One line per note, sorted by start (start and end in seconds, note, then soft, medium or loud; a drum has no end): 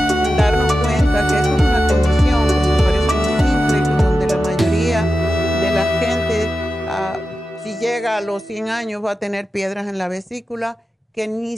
0.00 4.56 D2 loud
0.00 4.56 D3 medium
0.00 2.15 A3 medium
0.00 1.00 D4 medium
0.00 4.56 F#4 medium
0.00 0.27 F#5 loud
0.09 0.38 F#4 loud
0.09 closed hi-hat medium
0.24 0.41 G5 loud
0.24 closed hi-hat soft
0.39 0.68 A4 loud
0.39 0.71 F#5 loud
0.39 kick loud
0.39 closed hi-hat soft
0.69 0.86 D5 medium
0.69 0.98 D6 loud
0.69 closed hi-hat medium
0.84 1.01 E5 medium
0.84 closed hi-hat soft
0.99 1.28 D4 medium
0.99 1.46 F#5 loud
0.99 kick loud
0.99 closed hi-hat soft
1.29 1.58 F#4 medium
1.29 closed hi-hat medium
1.44 1.59 G5 loud
1.44 closed hi-hat soft
1.59 1.88 A4 loud
1.59 1.91 F#5 loud
1.59 kick loud
1.59 closed hi-hat soft
1.89 2.06 C5 medium
1.89 2.18 D5 medium
1.89 closed hi-hat medium
2.03 3.12 D5 loud
2.03 closed hi-hat soft
2.19 4.57 B3 medium
2.19 2.48 D4 medium
2.19 kick medium
2.19 closed hi-hat soft
2.49 2.78 F#4 loud
2.49 closed hi-hat medium
2.64 closed hi-hat soft
2.79 3.08 A4 loud
2.79 kick loud
2.79 closed hi-hat soft
3.09 3.41 E5 loud
3.09 3.37 D6 loud
3.09 closed hi-hat medium
3.24 closed hi-hat soft
3.39 3.67 D4 loud
3.39 3.99 F#5 loud
3.39 kick loud
3.39 closed hi-hat soft
3.69 3.98 F#4 medium
3.69 closed hi-hat medium
3.85 closed hi-hat soft
3.99 4.28 A4 loud
3.99 kick loud
3.99 closed hi-hat soft
4.29 4.58 D5 medium
4.29 closed hi-hat medium
4.44 closed hi-hat soft
4.59 6.35 E2 loud
4.59 7.75 E3 medium
4.59 7.75 B3 medium
4.59 4.87 E4 loud
4.59 7.75 G4 medium
4.59 7.75 E5 loud
4.59 snare loud
4.59 floor tom loud
4.59 crash medium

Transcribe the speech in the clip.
en darnos cuenta que esto es una condición que aunque parece muy simple, que donde la mayoría de la gente, ah, si llega a los 100 años, va a tener piedras en la vesícula, que ni